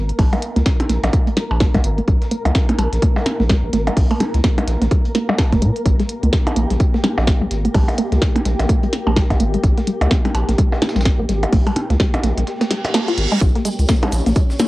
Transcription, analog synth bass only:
0.00 0.12 G#1 medium
0.19 0.28 A#1 loud
0.56 0.62 C#2 medium
0.90 0.98 A#1 medium
1.04 1.10 A#1 medium
1.51 1.64 A#1 medium
1.74 1.81 A#1 medium
1.84 2.01 G#1 medium
2.08 2.17 A#1 loud
2.45 2.51 C#2 medium
2.78 2.87 A#1 loud
2.93 2.99 A#1 medium
3.40 3.53 A#1 medium
3.63 3.70 A#1 medium
3.73 3.90 G#1 medium
3.97 4.06 A#1 loud
4.34 4.40 C#2 medium
4.67 4.76 A#1 medium
4.81 4.88 A#1 medium
5.52 5.63 F1 loud
5.62 5.71 A#2 medium
5.86 5.95 A#1 loud
6.23 6.29 C#2 medium
6.56 6.65 A#1 loud
6.71 6.77 A#1 medium
7.18 7.31 A#1 medium
7.41 7.47 A#1 medium
7.51 7.68 G#1 medium
7.75 7.84 A#1 loud
8.12 8.18 C#2 medium
8.46 8.54 A#1 medium
8.60 8.66 A#1 medium
9.07 9.20 A#1 medium
9.30 9.36 A#1 medium
9.40 9.57 G#1 medium
9.64 9.72 A#1 loud
10.01 10.07 C#2 medium
10.34 10.43 A#1 loud
10.48 10.55 A#1 medium
10.96 11.09 A#1 medium
11.19 11.25 A#1 medium
11.29 11.46 G#1 medium
11.53 11.61 A#1 loud
11.90 11.96 C#2 medium
12.23 12.32 A#1 medium
12.37 12.44 A#1 medium
13.18 13.27 G#1 medium
13.41 13.50 A#1 loud
13.79 13.85 C#2 medium
14.12 14.21 A#1 medium
14.26 14.33 A#1 medium

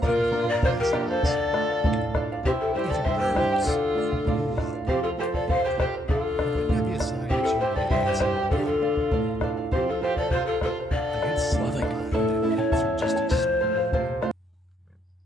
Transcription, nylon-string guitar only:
0.03 0.61 A#2 medium
0.31 0.81 A#3 soft
0.31 0.80 D4 soft
0.31 0.81 F4 medium
0.62 1.21 F2 medium
0.92 1.17 A#3 medium
0.92 1.17 D4 soft
0.92 1.18 F4 medium
1.24 1.83 D3 medium
1.53 2.02 A3 medium
1.53 2.02 D4 soft
1.53 2.02 F4 medium
1.84 2.43 A2 medium
2.14 2.38 A3 soft
2.14 2.40 D4 soft
2.14 2.39 F4 medium
2.43 3.03 C3 medium
2.75 3.24 G3 soft
2.75 3.24 C4 soft
2.75 3.24 E4 soft
3.05 3.64 G2 medium
3.33 3.59 G3 soft
3.33 3.59 C4 soft
3.33 3.59 E4 medium
3.64 4.24 D3 medium
3.94 4.44 A3 soft
3.94 4.44 D4 soft
3.94 4.44 F4 medium
4.25 4.85 A2 medium
4.55 4.80 A3 soft
4.55 4.81 D4 soft
4.55 4.81 F4 medium
4.87 5.46 F3 medium
5.17 5.66 C4 soft
5.17 5.66 F4 soft
5.17 5.66 A4 medium
5.48 6.07 C3 medium
5.77 6.02 C4 medium
5.77 6.02 F4 soft
5.77 6.02 A4 medium
6.08 6.67 D3 medium
6.38 6.87 D4 soft
6.38 6.87 F4 soft
6.38 6.87 A4 soft
6.69 7.28 A2 medium
6.99 7.23 D4 soft
6.99 7.24 F4 soft
6.99 7.24 A4 soft
7.30 7.89 C3 medium
7.60 8.09 C4 soft
7.60 8.09 E4 soft
7.60 8.09 G4 medium
7.90 8.49 G2 medium
8.21 8.45 C4 soft
8.21 8.45 E4 soft
8.21 8.45 G4 medium
8.51 9.10 D3 medium
8.81 9.30 D4 soft
8.81 9.30 F4 soft
8.81 9.30 A4 soft
9.11 9.70 A2 medium
9.40 9.65 D4 soft
9.40 9.65 F4 soft
9.40 9.66 A4 medium
9.71 10.30 F3 medium
10.01 10.50 C4 soft
10.01 10.50 F4 soft
10.01 10.50 A4 soft
10.30 10.89 C3 medium
10.62 10.86 C4 soft
10.62 10.86 F4 soft
10.62 10.87 A4 medium
10.92 11.51 D3 medium
11.23 11.71 D4 soft
11.23 11.71 F4 soft
11.23 11.71 A4 soft
11.52 12.10 A2 medium
11.82 12.06 D4 soft
11.82 12.06 F4 soft
11.82 12.07 A4 medium
12.13 12.71 A2 medium
12.43 12.91 A3 soft
12.43 12.91 C#4 soft
12.43 12.92 E4 medium
12.73 13.31 E2 medium
13.03 13.27 A3 medium
13.03 13.27 C#4 soft
13.03 13.28 E4 medium
13.33 13.91 F2 medium
13.62 14.11 A3 soft
13.62 14.11 C4 soft
13.62 14.11 F4 medium
13.93 14.31 C3 medium
14.22 14.31 A3 medium
14.22 14.31 C4 soft
14.22 14.31 F4 medium

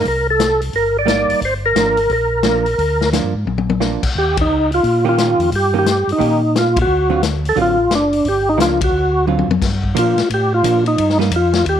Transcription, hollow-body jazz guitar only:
1.06 1.41 G3 medium
1.06 1.41 A#3 medium
1.06 1.41 D#4 medium
1.76 1.96 F3 soft
1.76 1.96 A#3 soft
1.76 1.96 D4 medium
2.45 2.64 F3 medium
2.45 2.65 A#3 medium
2.45 2.65 D4 medium
3.13 3.32 F3 soft
3.13 3.33 A#3 soft
3.13 3.33 D4 medium
3.80 4.00 F3 soft
3.80 4.00 A#3 medium
3.80 4.01 D4 medium
5.05 5.49 D#3 medium
5.05 5.49 A#3 medium
5.05 5.49 C#4 medium
5.05 5.49 G4 medium
5.74 5.85 D#3 medium
5.74 5.85 A#3 medium
5.74 5.85 C#4 medium
5.74 5.85 G4 medium
6.18 6.39 D#3 soft
6.18 6.39 A#3 medium
6.18 6.40 C#4 soft
6.18 6.40 G4 medium
7.10 7.21 D3 medium
7.10 7.21 F#3 medium
7.10 7.21 C4 medium
7.10 7.22 F4 medium
7.56 7.76 D3 medium
7.56 7.76 F#3 medium
7.56 7.76 C4 medium
7.56 7.76 F4 medium
8.58 8.78 F3 medium
8.58 8.78 A#3 medium
8.58 8.78 D4 medium
9.27 9.47 D3 medium
9.27 9.47 F#3 medium
9.27 9.47 C4 soft
9.27 9.47 F4 medium
9.95 10.14 F3 medium
9.95 10.15 A#3 medium
9.95 10.15 D4 medium
10.63 10.83 F3 soft
10.63 10.83 A#3 soft
10.63 10.84 D4 medium
11.19 11.30 G3 medium
11.19 11.30 A#3 medium
11.19 11.30 D#4 medium

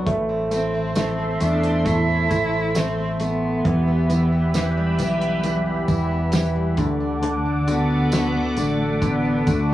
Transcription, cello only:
0.53 1.44 C4 medium
1.42 1.88 D4 medium
1.87 2.78 E4 loud
2.77 3.23 C4 medium
3.22 5.00 B3 medium
7.70 8.60 B3 medium
8.59 9.05 A3 medium
9.03 9.50 B3 medium
9.48 9.73 A3 loud

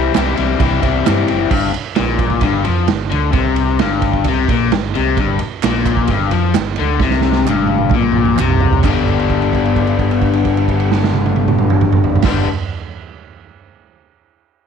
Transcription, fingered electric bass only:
0.16 0.30 C2 medium
0.39 0.53 C2 medium
0.60 0.75 C2 loud
0.83 0.98 C2 medium
1.08 1.22 G2 medium
1.30 1.45 F#1 medium
1.51 1.73 G1 medium
1.77 muted fingered electric bass stroke soft
1.99 2.41 A#1 medium
2.42 2.64 G1 loud
2.68 2.88 F2 loud
2.90 3.11 G1 medium
3.12 3.33 D2 medium
3.33 3.76 C2 medium
3.82 4.24 G1 loud
4.25 4.47 C2 loud
4.49 4.70 A#1 loud
4.74 4.94 G1 medium
4.97 5.17 C2 medium
5.18 5.39 G1 loud
5.42 muted fingered electric bass stroke soft
5.63 6.06 A#1 medium
6.09 6.30 G1 loud
6.33 6.54 F2 loud
6.56 6.77 G1 medium
6.79 6.99 D2 medium
7.00 7.43 C2 loud
7.49 7.90 G1 medium
7.91 8.34 A#1 loud
8.39 8.82 C2 loud
8.84 12.16 G1 loud
12.24 12.44 G1 medium

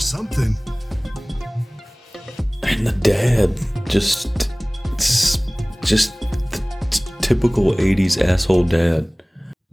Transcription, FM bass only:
0.31 0.40 A#1 medium
0.42 0.54 F1 loud
0.67 1.01 F1 medium
1.05 1.14 F1 loud
1.30 1.41 D#1 loud
2.39 2.50 F1 loud
2.63 2.98 F1 medium
3.02 3.11 F1 loud
3.26 3.46 D#1 loud
3.51 3.60 F1 loud
3.62 3.73 D#1 medium
4.25 4.34 A#1 medium
4.36 4.47 F1 loud
4.60 4.95 F1 medium
4.99 5.08 F1 loud
5.23 5.43 D#1 loud
5.48 5.57 F1 medium
5.59 5.70 D#1 medium
6.22 6.31 A#1 medium
6.32 6.44 F1 loud
6.57 6.92 F1 medium
6.95 7.04 F1 loud
7.20 7.40 D#1 loud
7.45 7.54 F1 medium
7.56 7.67 D#1 medium
8.18 8.27 A#1 medium
8.29 8.40 F1 loud
8.54 8.75 F1 medium

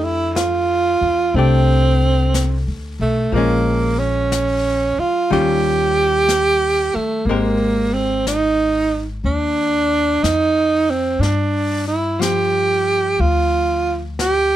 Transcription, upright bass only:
0.00 0.98 F2 medium
1.01 1.32 E2 medium
1.34 2.62 C2 medium
2.68 2.98 D2 soft
2.99 3.30 B1 medium
3.32 4.93 A#1 medium
4.98 muted upright bass stroke soft
5.32 6.91 D#2 medium
6.95 muted upright bass stroke soft
7.25 9.19 G#1 medium
9.24 10.19 D#2 medium
10.23 11.18 F2 medium
11.19 13.14 G2 medium
13.19 14.55 D2 medium

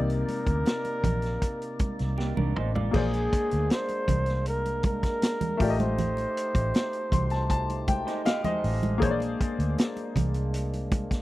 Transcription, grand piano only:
0.00 2.88 C3 medium
0.00 2.90 A#3 medium
0.00 2.91 D#4 soft
0.00 2.92 D5 medium
2.91 5.55 A#3 medium
2.91 5.56 G#4 medium
2.96 5.57 C5 medium
2.96 5.58 D5 medium
5.57 8.59 A3 medium
5.57 8.59 F4 medium
5.61 8.61 G4 medium
5.61 5.68 D5 medium
5.70 8.43 D#5 medium
7.12 7.30 C6 medium
7.31 7.49 A5 medium
7.50 7.86 A5 medium
7.88 8.23 G5 medium
8.26 8.44 F5 medium
8.45 8.98 D#5 medium
8.98 11.21 A#3 medium
8.98 11.21 G#4 medium
9.02 11.21 C5 medium
9.02 9.09 C#5 medium
9.11 11.21 D5 medium

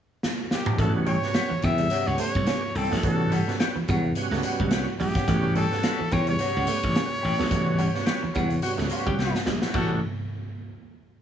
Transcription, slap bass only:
0.79 1.16 A1 medium
1.51 muted slap bass stroke medium
1.64 1.87 E2 medium
2.07 2.18 C#2 medium
2.36 2.46 C2 medium
2.75 2.89 C2 medium
2.92 3.04 A#1 medium
3.04 3.41 A1 loud
3.76 muted slap bass stroke soft
3.89 4.12 E2 medium
4.31 4.42 C#2 medium
4.60 4.73 C#2 medium
4.73 4.85 C2 loud
5.00 5.13 A#1 medium
5.28 5.65 A1 loud
6.00 muted slap bass stroke soft
6.13 6.36 E2 medium
6.57 6.66 C#2 loud
6.84 6.94 A1 medium
7.24 7.37 A1 medium
7.40 7.52 A#1 medium
7.52 7.88 A1 loud
8.23 muted slap bass stroke medium
8.36 8.59 E2 medium
8.79 8.89 C#2 medium
9.07 9.17 C#2 medium
9.19 9.32 C2 loud
9.46 9.59 A#1 loud
9.74 10.00 A1 loud

